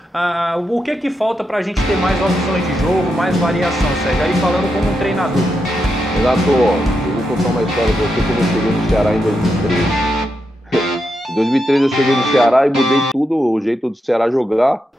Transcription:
1.76 fingered electric bass D2, overdriven electric guitar D3 A3 C4 F#4, kick, open hi-hat
2.09 fingered electric bass D2, kick, open hi-hat
2.27 fingered electric bass D2, snare, open hi-hat
2.60 fingered electric bass D2, open hi-hat
2.79 fingered electric bass C2, kick, open hi-hat
3.11 fingered electric bass D3, open hi-hat
3.29 fingered electric bass A1, snare, open hi-hat
3.62 fingered electric bass D2, overdriven electric guitar D3 A3 C4 F#4, open hi-hat
3.80 fingered electric bass D2, overdriven electric guitar D3 A3 C4 F#4, kick, open hi-hat
4.13 fingered electric bass D2, kick, open hi-hat
4.32 fingered electric bass D2, snare, open hi-hat
4.63 fingered electric bass D2, open hi-hat
4.82 fingered electric bass C2, kick, open hi-hat
5.14 fingered electric bass D3, open hi-hat
5.33 fingered electric bass A1, snare, open hi-hat
5.65 fingered electric bass D2, overdriven electric guitar D3 A3 C4 F#4, open hi-hat
5.76 snare
5.84 fingered electric bass D2, overdriven electric guitar D3 A3 C4 F#4, kick, open hi-hat
6.16 fingered electric bass D2, kick, open hi-hat
6.35 fingered electric bass D2, snare, open hi-hat
6.67 fingered electric bass D2, open hi-hat
6.86 fingered electric bass C2, kick, open hi-hat
7.17 fingered electric bass D3, open hi-hat
7.36 fingered electric bass A1, snare, open hi-hat
7.68 fingered electric bass D2, overdriven electric guitar D3 A3 C4 F#4, open hi-hat
7.81 snare
7.86 fingered electric bass A1, overdriven electric guitar A2 E3 G3 C#4 E4, kick, open hi-hat
8.19 fingered electric bass A1, kick, open hi-hat
8.38 fingered electric bass A1, snare, open hi-hat
8.70 fingered electric bass A1, open hi-hat
8.89 fingered electric bass G1, kick, open hi-hat
9.21 fingered electric bass A2, open hi-hat
9.40 fingered electric bass E1, snare, open hi-hat
9.70 fingered electric bass A1, overdriven electric guitar A2 E3 G3 C#4 E4
9.74 snare
9.81 floor tom
9.89 overdriven electric guitar D3 A3 D4
10.23 muted overdriven electric guitar stroke
10.73 overdriven electric guitar F3 C4 F4
10.77 lead electric guitar F5
11.25 lead electric guitar A5
11.76 lead electric guitar C6
11.92 overdriven electric guitar C3 G3 C4
12.10 lead electric guitar D6
12.25 overdriven electric guitar D3 A3 D4
12.43 muted overdriven electric guitar stroke
12.75 overdriven electric guitar C4 G4 C5, lead electric guitar D6
12.94 lead electric guitar D6

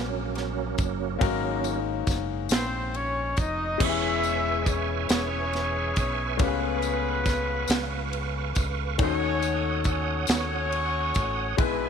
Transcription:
Already playing: fingered electric bass A#1, grand piano G#2 A#3 C#4 D#4 F#4 G#4, tonewheel organ F#3 A#3 C#4
0.35 snare, ride
0.78 fingered electric bass F#1, kick, ride, tambourine
1.19 fingered electric bass G#1, grand piano G#2 A#3 C#4 D#4 F#4 A#4, tonewheel organ F#3, kick, ride
1.23 tonewheel organ A#3 C#4
1.64 ride, tambourine
2.07 fingered electric bass F#1, kick, snare, ride, tambourine
2.49 fingered electric bass A#1, horn section C4 C5, snare, ride, tambourine
2.94 horn section C#4 C#5, ride
3.37 fingered electric bass F1, horn section D#4 D#5, kick, ride, tambourine
3.78 fingered electric bass E1, grand piano E3 G#3 B3 C#4 E4 G4, tonewheel organ E5 G#5, kick, crash
3.82 horn section E4 G#4 C#5 E5, tonewheel organ B4 C#6
3.89 grand piano G#4
4.23 ride, tambourine
4.66 horn section C#4 C#5, kick, ride, tambourine
5.09 fingered electric bass E1, snare, ride, tambourine
5.13 horn section C#4 G#4 C#5
5.53 snare, ride
5.96 fingered electric bass B1, horn section C#4 C#5, kick, ride, tambourine
6.37 fingered electric bass C#2, grand piano C#3 A3 B3 C#4 F4 G4, kick, ride
6.42 horn section B3 F4 G#4 B4, tonewheel organ F5 C#6
6.48 grand piano G#4
6.82 ride, tambourine
7.26 kick, snare, ride, tambourine
7.68 fingered electric bass C#2, snare, ride, tambourine
8.13 ride
8.55 fingered electric bass C#2, kick, ride, tambourine
8.98 fingered electric bass D#2, grand piano D#3 A3 C#4 D#4 F#4 A4, horn section F#4 A4, tonewheel organ C#5 F#5 D#6, kick, ride
9.02 horn section C#4 C#5
9.42 ride, tambourine
9.84 kick, ride, tambourine
9.90 horn section C#4 C#5
10.27 fingered electric bass D#2, horn section F#4 A4, snare, ride, tambourine
10.32 horn section C#4 C#5
10.72 ride
11.14 fingered electric bass A1, kick, ride, tambourine
11.57 fingered electric bass B1, grand piano B2 G#3 B3 E4 G#4 B4, horn section E4 G#4, tonewheel organ B4 E5 G#5, kick, ride
11.62 horn section B3 B4

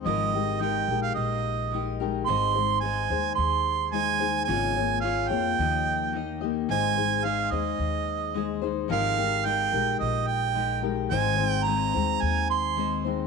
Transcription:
0.05 upright bass G#1, steel-string acoustic guitar G#2 F3 G#3 D#4 G4 A#4, harmonica D#5
0.34 steel-string acoustic guitar G#3 D#4 G4 A#4
0.59 steel-string acoustic guitar G#3 D#4 G4 A#4, harmonica G5
0.88 upright bass A#1, steel-string acoustic guitar D#4 G4 A#4
0.92 steel-string acoustic guitar G#3
1.02 harmonica F5
1.15 upright bass A#1, harmonica D#5
1.72 steel-string acoustic guitar G#3 D#4 G4 A#4
2.00 steel-string acoustic guitar G#3 D#4 G4 A#4
2.26 upright bass G#1, steel-string acoustic guitar G#2 D#3 G#3 D#4 G#4 C5, harmonica C6
2.54 steel-string acoustic guitar G#3 D#4 G#4 C5
2.80 steel-string acoustic guitar G#3 D#4, harmonica G#5
2.85 steel-string acoustic guitar G#4 C5
3.10 upright bass D#2, steel-string acoustic guitar G#3 D#4 G#4 C5
3.35 upright bass D#2, harmonica C6
3.92 steel-string acoustic guitar G#3 D#4 G#4 C5, harmonica G#5
4.20 steel-string acoustic guitar G#3 D#4 G#4 C5
4.45 upright bass G#1, steel-string acoustic guitar G#2 C#3 A#3 F4, harmonica G#5
4.49 steel-string acoustic guitar G#4 C#5
4.76 steel-string acoustic guitar A#3 F4 G#4 C#5
5.01 steel-string acoustic guitar A#3 F4 G#4, harmonica F5
5.05 steel-string acoustic guitar C#5
5.28 upright bass F2, steel-string acoustic guitar F4 G#4 C#5, harmonica G5
5.33 steel-string acoustic guitar A#3
5.58 upright bass D#2, steel-string acoustic guitar D#3 F3 A#3 D#4 G4 D#5
6.13 steel-string acoustic guitar A#3 D#4 G4 D#5
6.41 steel-string acoustic guitar A#3 D#4 G4 D#5
6.69 upright bass G#1, steel-string acoustic guitar G#2 D#3 G#3 D#4 G#4 C5, harmonica G#5
6.96 steel-string acoustic guitar G#3 D#4 G#4 C5
7.24 steel-string acoustic guitar G#3 D#4 G#4 C5, harmonica F5
7.51 upright bass D#2, steel-string acoustic guitar D#4 G#4 C5, harmonica D#5
7.55 steel-string acoustic guitar G#3
7.79 upright bass D#2
8.34 steel-string acoustic guitar G#3 D#4 G#4 C5
8.62 steel-string acoustic guitar G#3 D#4 G#4 C5
8.88 upright bass G#1, steel-string acoustic guitar G#2 F3 G#3 D#4 G4 A#4, harmonica F5
9.17 steel-string acoustic guitar G#3 D#4 G4 A#4
9.44 steel-string acoustic guitar G#3 D#4 G4 A#4, harmonica G5
9.72 upright bass A#1, steel-string acoustic guitar G#3 D#4 G4 A#4
9.99 upright bass A#1, harmonica D#5
10.27 harmonica G5
10.54 steel-string acoustic guitar G#3 D#4 G4 A#4
10.82 steel-string acoustic guitar G#3 D#4 G4 A#4
11.10 upright bass G#1, steel-string acoustic guitar G#2 D#3 G#3 C4 D#4 C5, harmonica G#5
11.37 steel-string acoustic guitar G#3 C4 D#4 C5
11.48 harmonica G5
11.64 steel-string acoustic guitar G#3 C4, harmonica A#5
11.68 steel-string acoustic guitar D#4 C5
11.93 upright bass D#2, steel-string acoustic guitar G#3 C4 D#4 C5
12.21 upright bass D#2, harmonica G#5
12.50 harmonica C6
12.77 steel-string acoustic guitar G#3 C4 D#4 C5
13.05 steel-string acoustic guitar G#3 C4 D#4 C5

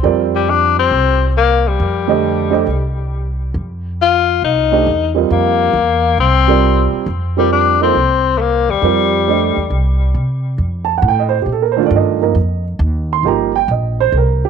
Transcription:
0.03 upright bass F2, grand piano G3 C4 F4 A#4 D5
0.36 tenor saxophone G3
0.50 tenor saxophone D4
0.79 tenor saxophone C4
0.91 upright bass C2
1.37 tenor saxophone A#3
1.68 tenor saxophone G3
1.80 upright bass F2
2.08 grand piano D3 A3 G4 C5 D#5
2.50 grand piano A3 D4 G4 C5 D#5
2.67 upright bass C2
3.54 upright bass F2
4.02 tenor saxophone F4
4.42 upright bass C2, tenor saxophone D#4
4.72 grand piano A3 D4 G4 C5 D#5
4.86 upright bass E2
5.15 grand piano G3 C4 F4 A#4 D#5
5.30 upright bass F2, tenor saxophone A#3
5.73 upright bass E2
6.18 upright bass C2, tenor saxophone C4
6.48 grand piano G3 C4 F4 A#4 D5
6.93 muted upright bass stroke
7.06 upright bass F2
7.37 grand piano G3 C4 F4 A#4 D5, tenor saxophone G3
7.52 tenor saxophone D4
7.80 grand piano F3 A#3 D#4 A4 C5, tenor saxophone C4
7.95 upright bass C2
8.37 tenor saxophone A3 A#3
8.68 upright bass D#2, tenor saxophone G3
8.82 upright bass F2, grand piano G3 C4 F4 A#4 D5
9.28 grand piano A3 D4 G4 C5 D#5
9.56 upright bass E2
9.70 upright bass C2
10.14 upright bass C3
10.58 upright bass F2
10.85 grand piano A5
10.98 grand piano F#5
11.02 upright bass A2
11.08 grand piano G5
11.20 grand piano D#5
11.29 grand piano C5
11.42 upright bass A#2, grand piano G4
11.52 grand piano A4
11.62 grand piano A#4
11.72 grand piano C5
11.77 grand piano D#3 A3 D4 F4
11.86 grand piano D5
11.91 upright bass G2
11.96 grand piano D#5
12.21 grand piano F3 A#3 D#4 A#4
12.35 upright bass F2
12.79 upright bass D#2
13.13 grand piano C6
13.23 upright bass G1, grand piano F3 A#3 D#4 G4
13.28 grand piano A#5
13.55 grand piano G5
13.68 upright bass A#1, grand piano D#5
14.00 grand piano C5
14.12 upright bass C2, grand piano A4
14.17 grand piano A#4
14.45 grand piano G4

